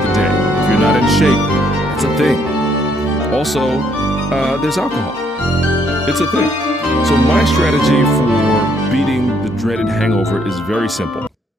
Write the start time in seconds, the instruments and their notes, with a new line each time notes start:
Already playing: bassoon C4, clarinet D4, violin section C5
0.05 double bass section G1, tuba G1, cello section G2, french horn section F#3, viola section D4 A4, oboe F#4, flute F#5, violin section F#5, glockenspiel F#6
0.30 viola section D4 A4
0.53 double bass section G1, tuba G1, cello section G2, viola section D4 A4, violin section D5
0.77 french horn section A3, viola section D4 A4, oboe A4, glockenspiel A5, violin section A5, flute A5
1.01 double bass section G1, tuba G1, cello section G2, french horn section A#3, bassoon A#3, viola section D4 G4, clarinet D4, violin section A#4 A#5, oboe A#4, flute A#5, glockenspiel A#5
1.25 french horn section D4, viola section D4 G4, oboe D5, flute D6, glockenspiel D6, violin section D6
1.48 double bass section G1, tuba G1, cello section G2, french horn section C4, viola section D4 G4, violin section G4 C6, oboe C5, flute C6, glockenspiel C6
1.73 french horn section A#3, viola section D4 G4, oboe A#4, flute A#5, violin section A#5, glockenspiel A#5
1.97 cello section D#2, double bass section D#2, tuba D#2, french horn section A3, viola section C4 G4, bassoon C4, clarinet G4, oboe A4, violin section C5 A5, flute A5, glockenspiel A5
2.21 french horn section G3, viola section C4 G4, oboe G4, glockenspiel G5, flute G5, violin section G5
2.39 glockenspiel A#5
2.45 cello section D2, double bass section D2, tuba D2, viola section A3 F#4, bassoon A3, french horn section A3, clarinet F#4, oboe A4, violin section D5 A5, glockenspiel A5, flute A5
2.71 viola section A3 F#4
2.95 double bass section D2, cello section D2, tuba D2, bassoon A3, viola section A3 F#4
3.07 french horn section G3, oboe G4, violin section G5, flute G5, glockenspiel G5
3.19 french horn section D#3, viola section A3 F#4, bassoon A#3, oboe D#4, violin section D#5, flute D#5, glockenspiel D#6
3.32 french horn section F#3, oboe F#4, flute F#5, violin section F#5, glockenspiel F#6
3.43 cello section D2, double bass section D2, tuba D2, french horn section G3, bassoon A3, viola section A3 F#4, oboe G4, violin section G5, glockenspiel G5, flute G5
3.55 french horn section A3, oboe A4, violin section A5, glockenspiel A5, flute A5
3.67 bassoon F#3, viola section A3 F#4, french horn section A#3, oboe A#4, violin section A#5, flute A#5, glockenspiel A#5
3.79 french horn section C4, oboe C5, violin section C6, flute C6, glockenspiel C6
3.92 double bass section G1, tuba G1, cello section G2, french horn section D4, oboe D5, violin section A#5 D6, glockenspiel D6, flute D6
4.18 french horn section D#4, oboe D#5, violin section D#6, flute D#6, glockenspiel D#6
4.41 viola section A#3 G4, bassoon A#3, clarinet D4, french horn section D4, oboe D5, flute D6, glockenspiel D6, violin section D6
4.66 french horn section A#3, oboe A#4, flute A#5, glockenspiel A#5, violin section A#5
4.90 viola section A#3 G4, bassoon A#3, french horn section C4, clarinet D4, oboe C5, violin section G5 C6, flute C6, glockenspiel C6
5.15 french horn section A#3, oboe A#4, glockenspiel A#5, flute A#5, violin section A#5
5.39 tuba F1, double bass section F1, cello section F2, french horn section F4, violin section D5 F6, oboe F5, flute F6, glockenspiel F6
5.63 french horn section G4, oboe G5, glockenspiel G6, flute G6, violin section G6
5.87 bassoon A3, clarinet D4, viola section D4 A4, french horn section F4, oboe F5, flute F6, glockenspiel F6, violin section F6
6.12 french horn section D4, oboe D5, flute D6, violin section D6, glockenspiel D6
6.35 bassoon A3, clarinet D4, viola section D4 A4, french horn section D#4, oboe D#5, violin section F5 D#6, flute D#6, glockenspiel D#6
6.59 french horn section D4, oboe D5, violin section D6, flute D6, glockenspiel D6
6.83 cello section D#2, tuba D#2, double bass section D#2, bassoon G3, french horn section C4, clarinet D#4, viola section D#4 G4, oboe C5, violin section G5 C6, flute C6, glockenspiel C6
7.07 french horn section A#3, oboe A#4, flute A#5, glockenspiel A#5, violin section A#5
7.30 bassoon G3, french horn section C4, viola section C#4 G4, clarinet D#4, oboe C5, violin section D#5 C6, glockenspiel C6, flute C6
7.55 french horn section C#4, oboe C#5, glockenspiel C#6, flute C#6, violin section C#6
7.78 cello section D2, double bass section D2, tuba D2, bassoon F#3, french horn section C4, viola section D4 F#4, clarinet D4, oboe C5, violin section C5 C6, flute C6, glockenspiel C6
8.03 french horn section A3, oboe A4, glockenspiel A5, flute A5, violin section A5
8.27 double bass section G1, tuba G1, cello section G2, french horn section A3, viola section D4 G4, oboe A4, violin section D5 A5, glockenspiel A5, flute A5
8.77 bassoon G3, french horn section G3, viola section D4, clarinet D4, oboe G4, glockenspiel G5, flute G5, violin section G5
9.02 viola section D#4
9.27 bassoon G3, viola section D4, clarinet D4
9.52 viola section A#3
9.76 double bass section A1, tuba A1, cello section A2, french horn section E4, flute E5, glockenspiel E6
10.01 french horn section F4, flute F5, glockenspiel F6
10.25 bassoon A3, clarinet C4, viola section C4, violin section E4 A4, french horn section E4, oboe C5, flute E5, glockenspiel E6
10.49 french horn section C4, flute C5, glockenspiel C6
10.73 bassoon A3, clarinet C4, viola section C4, french horn section D4, violin section E4 A4, flute D5, oboe D5, glockenspiel D6
10.97 french horn section C4, flute C5, glockenspiel C6
11.22 tuba C2, double bass section C2, cello section C3, french horn section B3, flute B4, oboe E5, glockenspiel B5